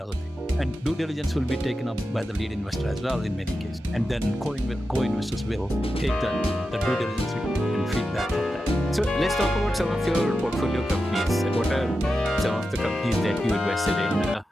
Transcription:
0.12 D#2 D#3 G3 D4 F4, kick, ride
0.37 D4 F4 G4 A#4
0.49 D2 D#3 G3 D4 F4, kick, hi-hat pedal, ride
0.73 muted upright bass stroke, ride
0.86 G2 D#3 G3 D4 F4, kick, ride
1.23 D#2 D#3 G3 D4 F4, kick, hi-hat pedal, ride
1.48 C#4 F4 G#4 C5, snare, ride
1.60 A#2 A#3 C#4 G#4 C5, kick, ride
1.98 G#2 A#3 C#4 G#4 C5, kick, hi-hat pedal, ride
2.22 muted upright bass stroke, ride
2.35 D#2 D#3 G3 C#4 F4, kick, ride
2.72 C#2 D#3 G3 C#4 F4 G4 A#4, kick, hi-hat pedal, ride
2.97 muted upright bass stroke, ride
3.09 C2 G#2 F3 C4, kick, ride
3.14 D#4
3.47 D#2 G#2 F3 C4 D#4, kick, hi-hat pedal, ride
3.85 D2 G#2 F3 C4 D#4, kick, ride
3.97 C2
4.10 G#1
4.21 C2 G#2 F3 C4 D#4 F4 A#4, kick, hi-hat pedal, ride
4.46 muted upright bass stroke, ride
4.58 A#1 A#2 G#3 C4 D4, kick, ride
4.95 G#1 A#2 G#3 C4 D4 F4 G#4, kick, hi-hat pedal, ride
5.32 C2 A#2 G#3 C4 D4, kick, ride
5.69 A#1 A#2 G#3 C4 D4 F4 G#4, hi-hat pedal
5.82 snare
5.95 snare
6.07 D#2 D#3 G3 A#3 D4 F4 G4 D#5, kick, crash
6.32 D#3 G3 A#3 D4 F4
6.43 F2 D#3 G3 D4 F4, kick, snare, hi-hat pedal, ride
6.70 A#3 F4 G4 D5, muted upright bass stroke
6.80 G2 D#3 G3 D4 F4 G4 C5 D5 D#5 F5, kick, ride
6.84 A#3 F4
7.18 A#2 D#3 G3 D4 F4 A#4, kick, snare, hi-hat pedal, ride
7.43 D#3 F3 G#3 A#3 B3 D4 F#4 G4 A#4, muted upright bass stroke
7.55 G#2 F#3 B3 D#4 G#4, kick, ride
7.92 D#2 G#2 F#3 A#3 B3 C#4 D#4 F4, kick, snare, hi-hat pedal, ride
8.17 D#3 G#3 B3 F#4 B4 C#5 D5 F5, muted upright bass stroke
8.29 F2 C#3 F3 B3 D4 G#4, kick, ride
8.55 muted upright bass stroke
8.66 C#2 C#3 D3 F3 G#3 B3 C#4 D4 F4, kick, snare, hi-hat pedal, ride
9.03 F#1 F#3 A#3 F4 G#4 C#5, kick, ride
9.29 G#4 A#4 F5 G#5
9.40 G1 F#3 A#3 F4 G#4, kick, snare, hi-hat pedal, ride
9.68 G#3 C#4 F4 C5
9.77 G#1 F#3 G#3 A#3 C#4 F4 A#4, kick, ride
9.81 G#4
10.03 snare
10.15 A#1 F3 F#3 G#3 A#3 C#4 F4 G#4, kick, snare, hi-hat pedal, ride
10.39 G#3 A#3 C#4 F4, ride
10.50 D2 D3 F3 G#3 C4 D4 E4 F4, kick, ride
10.55 F3 C4 D4 F4 G4
10.89 F2 D3 F3 G#3 C4 E4 F4, kick, snare, hi-hat pedal, ride
11.03 snare
11.15 G#3 C4 D4 F4 G4 B4 D#5 F5, snare
11.26 G2 D#3 F3 G3 B3 D4 D#4 F4 G4, kick, ride
11.52 snare
11.63 D#2 G2 F3 G3 B3 D#4, kick, snare, hi-hat pedal, ride
11.89 D#3 G3 A#3 D4 F4
12.00 C2 C3 F3 A#3 D#4 G4 D5 D#5, kick, ride
12.25 D#4 A#4 C5 F5, ride
12.38 G2 C3 F3 A#3 D#4, kick, snare, hi-hat pedal, ride
12.62 ride
12.75 D#2 C3 F3 A#3 D#4 G4 C5, kick, ride
13.12 G2 C3 D#3 F3 G3 A#3 D4 D#4 F4 A#4, kick, snare, hi-hat pedal, ride
13.37 D#3 A#3 D4 G4, muted upright bass stroke, ride
13.49 F2 F3 C4 D#4 G#4 C5 F5, kick, ride
13.86 D#2 F3 C4 D#4 G#4, kick, snare, hi-hat pedal, ride
14.10 D3 G#3 A#3 C4 F4 G#4 D#5, ride
14.23 A#1 A#2 G#3 C4 D4 F4 G#4 D5, kick, ride

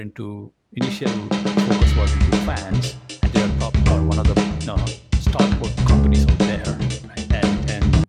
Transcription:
0.81 snare
1.06 snare
1.31 snare
1.45 snare
1.57 snare
1.70 snare
1.81 C#2, kick, crash
2.07 closed hi-hat
2.20 E2, kick, snare, closed hi-hat
2.32 muted upright bass stroke, snare, closed hi-hat
2.46 E2
2.57 closed hi-hat
2.71 B1, snare
2.83 closed hi-hat
3.09 closed hi-hat
3.23 kick, snare
3.35 muted upright bass stroke, snare, closed hi-hat
3.49 C#2
3.60 closed hi-hat
3.74 C#2, kick, snare
3.86 D#2, kick, closed hi-hat
4.11 closed hi-hat
4.25 F#2, kick, snare, closed hi-hat
4.36 muted upright bass stroke, snare, closed hi-hat
4.50 D#2
4.61 closed hi-hat
4.76 A#2, snare
4.87 closed hi-hat
5.12 kick, closed hi-hat
5.27 kick, snare
5.39 snare, closed hi-hat
5.52 F#2, kick
5.64 A#1, closed hi-hat
5.77 B1, snare, closed hi-hat
5.88 C#2, kick, closed hi-hat, muted conga, low conga
6.03 muted conga
6.14 closed hi-hat, high conga
6.28 E2, kick, snare
6.40 muted upright bass stroke, snare, closed hi-hat
6.54 E2
6.65 closed hi-hat, high conga, low conga
6.79 B1, snare
6.90 closed hi-hat
7.04 muted conga
7.17 closed hi-hat, high conga
7.30 kick, snare
7.42 muted upright bass stroke, snare, closed hi-hat, muted conga, high conga
7.56 C#2
7.68 closed hi-hat
7.81 C#2, kick, snare
7.93 D#2, kick, closed hi-hat, low conga

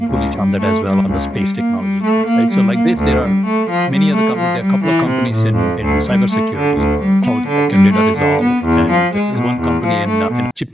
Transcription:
Already playing: A#3
0.10 C#2
0.37 G3
0.61 A3
0.86 G3
1.09 C#2
1.34 G3
1.57 A#3
1.80 G3
2.03 A3
2.27 A#3
2.51 G3
2.75 A#3
2.98 D2
3.24 G3
3.46 A3
3.70 F3
3.91 G3
4.14 A3
4.37 F3
4.60 G3
4.84 E3
5.07 C3
5.31 A2
5.55 F2
5.81 D2
6.07 G3
6.32 A3
6.55 D3
6.77 D2
7.01 G3
7.24 B3
7.47 D3
7.71 G3
7.93 A3
8.17 D3
8.41 B3
8.65 E2
8.90 F3
9.14 G#3
9.37 B2
9.59 E2
9.83 F3
10.07 A3
10.32 B2

